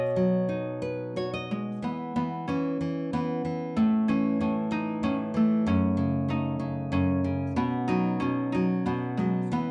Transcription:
0.00 1.79 B2 medium
0.00 1.24 B4 medium
0.00 1.44 C#5 loud
0.00 1.64 D#5 medium
0.16 1.46 F#3 medium
0.49 1.78 D#4 soft
0.82 1.13 B4 medium
1.16 1.81 F#4 medium
1.16 1.32 C#5 medium
1.33 1.79 D#5 medium
1.51 1.87 G#3 medium
1.82 2.15 E3 medium
1.82 2.15 B3 medium
2.16 2.47 E3 medium
2.16 2.24 B3 medium
2.48 2.79 E3 soft
2.48 4.08 C#4 medium
2.81 3.12 E3 soft
3.13 3.43 E3 medium
3.13 6.24 B3 medium
3.45 3.76 E3 soft
3.76 4.39 A2 medium
3.76 5.36 A3 medium
4.08 4.70 E3 medium
4.08 4.41 C#4 medium
4.41 5.02 A2 medium
4.41 4.50 C#4 medium
4.71 5.33 E3 medium
4.71 6.30 D#4 medium
5.03 5.64 A2 medium
5.03 5.12 C#4 medium
5.34 5.65 E3 medium
5.34 8.69 A3 medium
5.66 6.91 F#2 medium
5.66 6.92 C#4 medium
5.97 6.58 C#3 soft
6.28 7.52 A3 soft
6.28 7.87 D#4 medium
6.59 7.23 C#3 soft
6.92 7.54 F#2 medium
6.92 8.19 C#4 medium
7.24 7.55 C#3 soft
7.56 8.21 B2 medium
7.56 8.85 B3 medium
7.88 8.53 F#3 medium
7.88 8.52 D#4 medium
8.20 8.85 B2 medium
8.20 9.71 C#4 medium
8.52 9.18 F#3 medium
8.52 8.61 D#4 medium
8.86 9.50 B2 medium
8.86 9.52 B3 medium
9.17 9.51 F#3 soft
9.17 9.26 G#3 medium
9.52 9.71 E3 medium
9.52 9.71 B3 medium

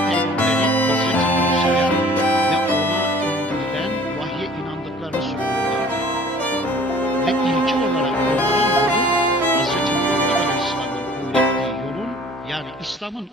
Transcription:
0.00 0.36 G2 loud
0.00 0.39 B3 loud
0.00 0.28 D4 medium
0.00 0.37 D4 loud
0.00 0.11 G5 loud
0.13 0.35 F4 medium
0.13 0.36 B4 medium
0.13 0.21 F5 loud
0.38 1.12 A2 loud
0.38 2.70 C4 loud
0.38 1.13 C4 loud
0.38 0.65 E5 loud
0.63 1.04 C4 medium
0.63 1.16 B5 loud
0.89 1.11 E4 medium
0.89 1.11 A4 medium
1.13 1.88 F2 loud
1.13 1.88 F4 loud
1.13 1.66 A5 loud
1.39 1.80 C4 medium
1.64 1.88 F4 medium
1.64 1.88 C5 medium
1.64 1.90 G5 loud
1.90 2.66 G2 loud
1.90 2.70 E4 loud
1.90 1.98 C5 loud
2.16 2.58 C4 medium
2.16 2.67 G5 loud
2.42 2.66 E4 medium
2.42 2.66 C5 medium
2.68 3.48 G2 medium
2.68 3.50 B3 medium
2.68 3.50 D4 loud
2.68 3.24 E5 loud
2.96 3.39 D4 medium
3.22 3.47 G4 medium
3.22 3.48 B4 medium
3.22 3.52 D5 loud
3.50 5.09 C2 medium
3.50 4.89 E4 medium
3.50 4.70 E4 medium
3.50 4.32 C5 loud
3.78 4.21 G2 medium
4.05 4.48 E4 medium
4.32 4.75 G2 medium
4.59 5.02 G4 medium
4.87 5.13 G2 medium
5.12 6.61 C2 medium
5.12 6.61 A#3 medium
5.12 5.37 C4 medium
5.12 5.21 C5 loud
5.26 5.46 G2 medium
5.38 5.59 E4 medium
5.38 5.91 G4 loud
5.38 5.89 G5 loud
5.52 5.72 A#4 medium
5.64 5.85 C5 medium
5.76 5.97 E5 medium
5.89 6.41 E4 loud
5.89 6.39 E5 loud
5.89 6.10 A#5 medium
6.02 6.23 C6 medium
6.14 6.35 A#5 medium
6.27 6.47 C5 medium
6.40 6.64 D4 medium
6.40 6.60 A#4 medium
6.40 6.64 D5 loud
6.52 6.65 G2 medium
6.64 8.09 C2 medium
6.64 9.64 G#3 medium
6.64 8.10 C4 loud
6.64 8.11 C5 loud
6.77 6.97 C3 medium
6.89 7.09 F4 medium
7.02 7.22 G#4 medium
7.14 7.34 C5 medium
7.27 7.47 F5 medium
7.39 7.59 G#5 medium
7.51 7.72 C6 medium
7.65 7.84 G#5 medium
7.77 7.96 C5 medium
7.89 8.09 G#4 medium
8.01 8.13 C3 medium
8.13 9.64 C2 loud
8.13 8.38 C4 loud
8.13 8.40 C5 loud
8.26 8.46 C3 medium
8.38 8.59 F4 medium
8.38 8.90 G#4 loud
8.38 8.89 G#5 loud
8.51 8.71 G#4 medium
8.63 8.84 C5 medium
8.76 8.97 F5 medium
8.89 9.43 F4 loud
8.89 9.40 F5 loud
8.89 9.10 G#5 loud
9.02 9.23 C6 medium
9.15 9.36 G#5 medium
9.28 9.49 C5 medium
9.41 9.67 E4 loud
9.41 9.63 G#4 medium
9.41 9.67 E5 loud
9.55 9.68 C3 medium
9.68 11.30 C2 loud
9.68 11.08 G3 loud
9.68 11.31 D4 loud
9.68 11.31 D5 loud
9.82 10.03 G2 medium
9.95 10.16 F4 medium
10.08 10.30 G4 medium
10.22 10.43 B4 medium
10.35 10.57 F5 medium
10.49 10.71 G5 medium
10.63 10.86 B5 medium
10.77 11.00 G5 medium
10.91 11.15 B4 medium
11.06 11.29 G4 medium
11.21 11.34 G2 medium
11.34 11.64 C2 loud
11.34 11.64 C3 medium
11.34 11.64 C4 loud
11.34 11.64 E4 medium
11.34 11.65 E4 loud
11.34 11.64 G4 medium
11.34 11.64 C5 loud
11.34 11.64 C5 medium
11.34 11.64 G5 medium

